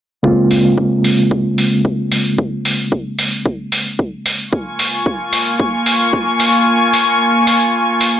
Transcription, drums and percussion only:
0.24 kick
0.51 open hi-hat
0.78 kick
1.04 open hi-hat
1.31 kick
1.58 open hi-hat
1.85 kick
2.12 open hi-hat
2.38 kick
2.65 open hi-hat
2.92 kick
3.19 open hi-hat
3.46 kick
3.72 open hi-hat
3.99 kick
4.26 open hi-hat
4.53 kick
4.79 open hi-hat
5.06 kick
5.33 open hi-hat
5.60 kick
5.86 open hi-hat
6.13 kick
6.40 open hi-hat
6.94 open hi-hat
7.47 open hi-hat
8.01 open hi-hat

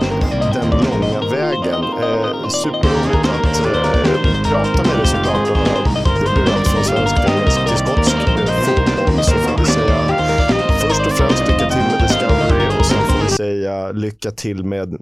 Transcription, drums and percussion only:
0.01 snare, closed hi-hat
0.11 closed hi-hat
0.21 kick, open hi-hat
0.32 closed hi-hat
0.42 closed hi-hat
0.52 closed hi-hat
0.62 closed hi-hat
0.72 kick, closed hi-hat
0.82 snare, closed hi-hat
0.92 closed hi-hat
1.02 open hi-hat
1.12 closed hi-hat
2.83 kick, crash
2.93 closed hi-hat
3.03 closed hi-hat
3.13 kick, closed hi-hat
3.23 snare, closed hi-hat
3.34 closed hi-hat
3.44 kick, open hi-hat
3.64 closed hi-hat
3.74 closed hi-hat
3.84 snare, closed hi-hat
3.94 kick, snare, closed hi-hat
4.04 snare, closed hi-hat
4.14 closed hi-hat
4.24 kick, open hi-hat
4.34 closed hi-hat
4.44 closed hi-hat
4.64 closed hi-hat
4.74 kick
4.84 snare, closed hi-hat
5.04 kick, closed hi-hat
5.14 closed hi-hat
5.25 closed hi-hat
5.35 closed hi-hat
5.45 closed hi-hat
5.55 kick, snare, closed hi-hat
5.65 snare, closed hi-hat
5.75 closed hi-hat
5.85 kick, open hi-hat
6.05 kick, closed hi-hat
6.15 closed hi-hat
6.26 closed hi-hat
6.36 kick, closed hi-hat
6.46 snare, closed hi-hat
6.56 closed hi-hat
6.66 kick, snare, open hi-hat
6.86 closed hi-hat
6.96 closed hi-hat
7.07 closed hi-hat
7.16 kick, snare, closed hi-hat
7.27 snare, closed hi-hat
7.37 closed hi-hat
7.47 kick, open hi-hat
7.57 closed hi-hat
7.67 closed hi-hat
7.86 closed hi-hat
7.97 kick
8.06 snare, closed hi-hat
8.27 kick, closed hi-hat
8.37 closed hi-hat
8.46 closed hi-hat
8.56 closed hi-hat
8.66 snare, closed hi-hat
8.76 kick, closed hi-hat
8.86 snare, closed hi-hat
8.97 closed hi-hat
9.07 kick, open hi-hat
9.27 kick, closed hi-hat
9.37 closed hi-hat
9.48 closed hi-hat
9.58 kick, closed hi-hat
9.67 snare, closed hi-hat
9.78 closed hi-hat
9.88 kick, open hi-hat
10.08 closed hi-hat
10.18 closed hi-hat
10.28 closed hi-hat
10.38 kick, closed hi-hat
10.48 snare, closed hi-hat
10.59 closed hi-hat
10.69 kick, open hi-hat
10.79 closed hi-hat
10.90 closed hi-hat
11.09 closed hi-hat
11.19 kick
11.29 snare, closed hi-hat
11.49 kick, closed hi-hat
11.60 closed hi-hat
11.69 closed hi-hat
11.80 closed hi-hat
11.90 closed hi-hat
12.00 kick, closed hi-hat
12.09 snare, closed hi-hat
12.19 closed hi-hat
12.29 kick, open hi-hat
12.50 kick, closed hi-hat
12.60 closed hi-hat
12.70 closed hi-hat
12.80 kick, closed hi-hat
12.90 snare, closed hi-hat
13.00 snare, closed hi-hat
13.10 kick, snare, open hi-hat
13.29 closed hi-hat

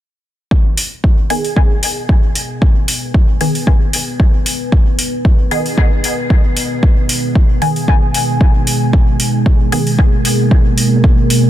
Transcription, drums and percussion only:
0.51 kick
0.78 open hi-hat
1.04 kick
1.30 open hi-hat
1.45 open hi-hat
1.56 kick
1.83 open hi-hat
2.09 kick
2.35 open hi-hat
2.62 kick
2.88 open hi-hat
3.14 kick
3.41 open hi-hat
3.55 open hi-hat
3.67 kick
3.93 open hi-hat
4.20 kick
4.46 open hi-hat
4.72 kick
4.99 open hi-hat
5.25 kick
5.51 open hi-hat
5.66 open hi-hat
5.78 kick
6.04 open hi-hat
6.30 kick
6.57 open hi-hat
6.83 kick
7.09 open hi-hat
7.35 kick
7.62 open hi-hat
7.76 open hi-hat
7.88 kick
8.14 open hi-hat
8.41 kick
8.67 open hi-hat
8.93 kick
9.20 open hi-hat
9.46 kick
9.72 open hi-hat
9.87 open hi-hat
9.99 kick
10.25 open hi-hat
10.51 kick
10.78 open hi-hat
11.04 kick
11.30 open hi-hat

